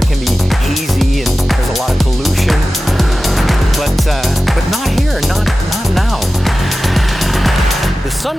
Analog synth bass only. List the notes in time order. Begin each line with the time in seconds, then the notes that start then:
0.27 F#1
0.39 F#1
0.64 F#1
0.89 F#1
1.26 F#1
1.38 F#1
1.63 F#1
1.88 F#1
2.25 F#1
2.38 F#1
2.62 F#1
2.87 F#1
3.24 F#1
3.37 F#1
3.62 F#1
3.86 F#1
4.24 F#1
4.36 F#1
4.61 F#1
4.85 F#1
5.23 F#1
5.35 F#1
5.60 F#1
5.85 F#1
6.22 F#1
6.34 F#1
6.59 F#1
6.84 F#1
7.21 F#1
7.33 F#1
7.58 C#2
7.83 F#1
7.95 F#1